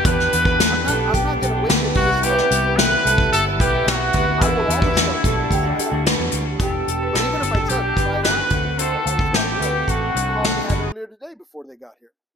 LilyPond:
<<
  \new Staff \with { instrumentName = "Clean electric guitar" } { \time 4/4 \key e \minor \tempo 4 = 110 b'8 r16 b'16 r8 a'8 g'8 a'16 r16 b'8. r16 | b'8 r16 b'16 r8 a'8 r8 b'8 r8 b'16 r16 | b'8 r16 b'16 r8 a'8 g'8 a'16 r16 b'8. r16 | g'8 r16 b'16 b'16 r8 a'16 g'8 b'16 r4 r16 |
c''16 r8 a'8 r16 b'16 r16 a'16 r8 a'8 r8. | }
  \new Staff \with { instrumentName = "Trumpet" } { \time 4/4 \key e \minor b'2 r4. fis'8 | g'4 b'4 a'8 g'8 fis'4 | e'2. r4 | a'2 g'4 b'4 |
a'4 g'4 fis'4. r8 | }
  \new Staff \with { instrumentName = "Clean electric guitar" } { \time 4/4 \key e \minor <e b d' g'>8 <e b d' g'>8 <e b d' g'>8 <e b d' g'>16 <b d' g'>8 <b d' g'>8 <b d' g'>16 <e b d' g'>8 <c g b e'>16 <g b e'>16 | <c g b e'>8 <c g b e'>8 <c g b e'>8 <c g b e'>16 <g b e'>8 <g b e'>8 <g b e'>16 <c g b e'>8 <c g b e'>16 <g b e'>16 | <e g d' fis'>8 <e g d' fis'>8 <e g d' fis'>8 <e g d' fis'>16 <g d' fis'>8 <g d' fis'>8 <g d' fis'>16 <e g d' fis'>8 <e g d' fis'>16 <g d' fis'>16 | <e b d' g'>16 <b d' g'>8. <e b d' g'>8 <e b d' g'>16 <b d' g'>8 <b d' g'>16 <e b d' g'>8 <e b d' g'>8 <d a c' fis'>16 <a c' fis'>16 |
<d a c' fis'>16 <a c' fis'>8. <d a c' fis'>8 <d a c' fis'>16 <a c' fis'>8 <a c' fis'>16 <d a c' fis'>8 <d a c' fis'>8 <g d' fis' b'>16 <d' fis' b'>16 | }
  \new Staff \with { instrumentName = "Fingered electric bass" } { \clef bass \time 4/4 \key e \minor e,8 e,4 b,,8 b,,8 b,,8 d,8 c,8~ | c,8 c,4 c,8 g,,8 b,,8 b,,8 d,8 | e,8 e,4 b,,8 d,8 r16 d,8 e,16 d,8 | e,,8 e,,8 b,,8 g,,8 b,,8 g,,4 d,8~ |
d,8 d,8 a,,8 d,8 a,,8 c,4 g,,8 | }
  \new DrumStaff \with { instrumentName = "Drums" } \drummode { \time 4/4 <hh bd>16 sn16 hh16 bd16 <hh sn>8 hh8 <hh bd>8 hh8 <hh sn>8 <hho bd>8 | hh16 sn16 hh8 <hh sn>8 hh16 bd16 hh8 <hh bd>8 <hh sn>8 <hh bd>8 | <hh bd>8 hh16 bd16 <hh sn>8 <hh bd>8 <hh bd>8 hh8 <hh sn>8 hh8 | <hh bd>8 hh8 <hh sn>8 hh16 bd16 hh8 <hh bd>8 <hh sn>8 <hh bd>8 |
hh8 hh16 bd16 <hh sn>8 hh8 <hh bd>8 hh8 <hh sn>8 <hh bd>8 | }
>>